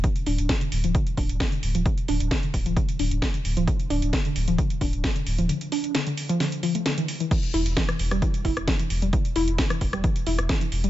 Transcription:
<<
  \new Staff \with { instrumentName = "Synth arpeggio sound" } { \clef bass \time 4/4 \key d \mixolydian \tempo 4 = 132 d16 r16 d'16 r16 d16 d16 r16 f16 d16 r16 d'16 r16 d16 d16 r16 f16 | d16 r16 d'16 r16 d16 d16 r16 f16 d16 r16 d'16 r16 d16 d16 r16 f16 | d16 r16 d'16 r16 d16 d16 r16 f16 d16 r16 d'16 r16 d16 d16 r16 f16 | d16 r16 d'16 r16 d16 d16 r16 f16 d16 r16 f16 a16 d16 e16 r16 e16 |
e16 r16 e'16 r16 e16 e16 r16 g16 e16 r16 e'16 r16 e16 e16 r16 g16 | e16 r16 e'16 r16 e16 e16 r16 g16 e16 r16 e'16 r16 e16 e16 r16 g16 | }
  \new Staff \with { instrumentName = "Sub bass" } { \clef bass \time 4/4 \key d \mixolydian r8 d,,16 d,,16 r8 d,,16 d,,16 r8 d,,16 d,,16 r8 d,,16 d,,16 | r8 d,,16 d,,16 r8 d,,16 d,,16 r8 d,,16 d,,16 r8 d,,16 d,,16 | r8 d,,16 d,,16 r8 d,,16 d,,16 r8 d,,16 d,,16 r8 d,,16 d,,16 | r1 |
r8 e,,16 e,,16 r8 e,,16 e,,16 r8 e,,16 e,,16 r8 e,,16 e,,16 | r8 e,,16 e,,16 r8 e,,16 e,,16 r8 e,,16 e,,16 r8 e,,16 e,,16 | }
  \new DrumStaff \with { instrumentName = "Drums" } \drummode { \time 4/4 <hh bd>16 hh16 hho16 hh16 <hh bd sn>16 hh16 hho16 hh16 <hh bd>16 hh16 <hho bd>16 hh16 <hh bd sn>16 hh16 hho16 hh16 | <hh bd>16 hh16 hho16 hh16 <hh bd sn>16 hh16 <hho bd>16 hh16 <hh bd>16 hh16 hho16 hh16 <hh bd sn>16 hh16 hho16 hh16 | <hh bd>16 hh16 hho16 hh16 <hh bd sn>16 hh16 hho16 hh16 <hh bd>16 hh16 <hho bd>16 hh16 <hh bd sn>16 hh16 hho16 hh16 | hh16 hh16 hho16 hh16 <hh sn>16 hh16 hho16 hh16 <hho sn>16 hh16 hho16 hh16 <hh sn>16 hh16 hho16 hh16 |
<cymc hh bd>16 hh16 hho16 hh16 <hh bd sn>16 <hh ss>16 hho16 <hh ss>16 <hh bd>16 hh16 <hho bd>16 <hh ss>16 <hh bd sn>16 hh16 hho16 hh16 | <hh bd>16 hh16 hho16 hh16 <hh bd sn>16 <hh ss>16 <hho bd>16 <hh ss>16 <hh bd>16 hh16 hho16 <hh ss>16 <hh bd sn>16 hh16 hho16 hh16 | }
>>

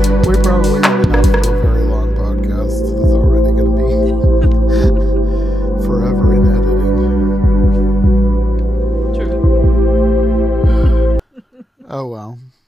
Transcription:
<<
  \new Staff \with { instrumentName = "Ambient pad" } { \time 4/4 \key a \dorian \tempo 4 = 150 <g d' fis' b'>1 | <a e' g' c''>1~ | <a e' g' c''>1 | <g d' fis' b'>1~ |
<g d' fis' b'>1 | <a e' g' c''>1~ | <a e' g' c''>1 | }
  \new Staff \with { instrumentName = "808-style bass" } { \clef bass \time 4/4 \key a \dorian g,,8 g,,4~ g,,16 r8. g,,8 g,,4 | a,,2.~ a,,8 a,,8 | a,,2~ a,,8 a,,8 a,,4 | g,,2.~ g,,8 g,,8 |
g,,4~ g,,16 b,,8~ b,,32 g,,8~ g,,32 g,,8 g,,4 | a,,2.~ a,,8 a,,8 | a,,2~ a,,8 a,,8 a,,4 | }
  \new DrumStaff \with { instrumentName = "Drums" } \drummode { \time 4/4 hh8 <hh bd>16 hh16 hh8 hho8 <hc hh>8 bd16 ss16 hh16 ss16 hh8 | r4 r4 r4 r4 | r4 r4 r4 r4 | r4 r4 r4 r4 |
r4 r4 r4 r4 | r4 r4 r4 r4 | r4 r4 r4 r4 | }
>>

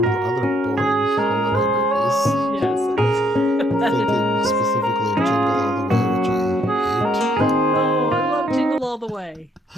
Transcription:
<<
  \new Staff \with { instrumentName = "Cor anglais" } { \time 4/4 \key aes \mixolydian \tempo 4 = 82 r4 aes'8 bes'8 c''8 des''4 r8 | r4 bes'4 c''8 bes'8 aes'8. r16 | r4 aes'8 bes'8 c''4. r8 | }
  \new Staff \with { instrumentName = "Pedal steel guitar" } { \time 4/4 \key aes \mixolydian bes'4 aes'2. | bes'2. f'4 | ges'2 aes'4 f'8 ees'8 | }
  \new Staff \with { instrumentName = "Nylon-string guitar" } { \clef bass \time 4/4 \key aes \mixolydian << { ges'8 des'4 aes4. des'8 ges'8 | aes'8 des'4 aes4. des'8 des'8 | <ges bes des'>8 des'4 aes16 bes16 <ees c' ees'>8 ees'4 c'8 | } \\ { aes,4 ees4 aes,4 ees4 | bes,4 f4 f,4 f4 | bes,4 ges4 aes,4 ees4 | } >> }
>>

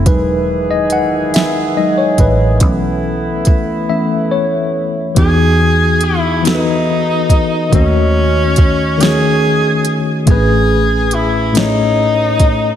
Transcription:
<<
  \new Staff \with { instrumentName = "Tenor saxophone" } { \time 6/8 \key e \major \tempo 4. = 47 r2. | r2. | gis'4 e'8 dis'4. | cis'4. gis'4 r8 |
gis'4 e'8 dis'4. | }
  \new Staff \with { instrumentName = "Tine electric piano" } { \time 6/8 \key e \major b'8. dis''16 fis''8 e''8 dis''16 cis''16 b'8~ | b'4 r8 e''8 cis''4 | <e b dis' fis' gis'>4 r8 <e b dis' fis' a' b'>4 r8 | <dis a cis' fis' dis''>4 r8 <dis a cis' fis' cis''>4 r8 |
<a, a c' cis' gis' b'>4 r8 <a, a cis' gis' cis''>4 r8 | }
  \new Staff \with { instrumentName = "Tine electric piano" } { \clef bass \time 6/8 \key e \major <fis gis dis'>4. r8 <fis gis dis'>8 r8 | <e a cis'>4. <e a cis'>8 r4 | r2. | r2. |
r2. | }
  \new Staff \with { instrumentName = "Brass ensemble" } { \time 6/8 \key e \major <dis e gis'>2. | <a b e'>2. | r2. | r2. |
r2. | }
  \new Staff \with { instrumentName = "Fingered electric bass" } { \clef bass \time 6/8 \key e \major e,,2~ e,,8 a,,8 | b,,4 cis,8 r4. | e,2. | dis,2. |
a,,2. | }
  \new DrumStaff \with { instrumentName = "Drums" } \drummode { \time 6/8 <hh bd>4 hh8 <hh sn>4 <hh bd>8 | <hh bd>4 <hh bd>8 r4. | <hh bd>4 hh8 <hh sn>4 <hh bd>8 | <hh bd>4 <hh bd>8 <hh sn>4 hh8 |
<hh bd>4 hh8 <hh sn>4 <hh bd>8 | }
>>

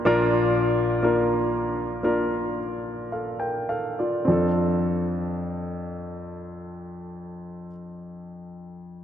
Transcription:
<<
  \new Staff \with { instrumentName = "Grand piano" } { \time 4/4 \key f \major \tempo 4 = 50 << { r2. <a' f''>16 <bes' g''>16 <a' f''>16 <f' d''>16~ | <f' d''>16 r2. r8. | } \\ { <bes d' f' bes'>4 <bes d' f' bes'>4 <bes d' f' bes'>4 r4 | <c' d' f' a'>1 | } >> }
  \new Staff \with { instrumentName = "Grand piano" } { \clef bass \time 4/4 \key f \major <bes,, bes,>1 | f,1 | }
>>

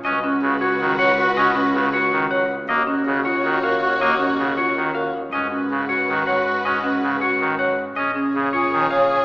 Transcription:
<<
  \new Staff \with { instrumentName = "Clean electric guitar" } { \time 7/8 \key gis \dorian \tempo 4 = 159 dis''8 r4 cis''8 r8 fis''8 r8 | dis''8 r4 cis''8 r8 fis''8 r8 | dis''8 r4 cis''8 r8 eis''8 r8 | dis''8 r4 cis''8 r8 eis''8 r8 |
dis''8 r4 cis''8 r8 fis''8 r8 | dis''8 r4 cis''8 r8 fis''8 r8 | dis''8 r4 cis''8 r8 eis''8 r8 | }
  \new Staff \with { instrumentName = "String section" } { \time 7/8 \key gis \dorian <fis' b'>2.~ <fis' b'>8~ | <fis' b'>2. r8 | <fis' cis''>2.~ <fis' cis''>8~ | <fis' cis''>2. r8 |
<fis' b'>2.~ <fis' b'>8~ | <fis' b'>2. r8 | <gis' cis''>2.~ <gis' cis''>8 | }
  \new Staff \with { instrumentName = "Marimba" } { \time 7/8 \key gis \dorian r8 cis'8 r8 fis'8 r8 cis''8 r8 | r8 cis'8 r8 fis'8 r8 cis''8 r8 | r8 cis'8 r8 eis'8 r8 ais'8 r8 | r8 cis'8 r8 eis'8 r8 ais'8 r8 |
r8 cis'8 r8 fis'8 r8 cis''8 r8 | r8 cis'8 r8 fis'8 r8 cis''8 r8 | r8 cis'8 r8 eis'8 r8 cis''8 r8 | }
  \new Staff \with { instrumentName = "Oboe" } { \time 7/8 \key gis \dorian fis'8 fis'8 fis'8 fis'8 fis'8 fis'8 fis'8 | fis'8 fis'8 fis'8 fis'8 fis'8 fis'8 r8 | fis'8 fis'8 fis'8 fis'8 fis'8 fis'8 fis'8 | fis'8 fis'8 fis'8 fis'8 fis'8 fis'8 r8 |
fis'8 fis'8 fis'8 fis'8 fis'8 fis'8 fis'8 | fis'8 fis'8 fis'8 fis'8 fis'8 fis'8 r8 | gis'8 gis'8 gis'8 gis'8 gis'8 gis'8 gis'8 | }
  \new Staff \with { instrumentName = "Pipe organ" } { \clef bass \time 7/8 \key gis \dorian cis'8 r8 cis8 r8 dis8 r4 | cis'8 r8 cis8 r8 dis8 r4 | ais8 r8 cis8 r8 dis8 r4 | ais8 r8 cis8 r8 dis8 r4 |
cis'8 r8 cis8 r8 dis8 r4 | cis'8 r8 cis8 r8 dis8 r4 | cis'8 r8 cis8 r8 dis8 r4 | }
  \new Staff \with { instrumentName = "Double bass" } { \clef bass \time 7/8 \key gis \dorian cis,2.~ cis,8~ | cis,2.~ cis,8 | dis,2.~ dis,8~ | dis,2.~ dis,8 |
gis,2.~ gis,8~ | gis,2.~ gis,8 | ais,,2.~ ais,,8 | }
>>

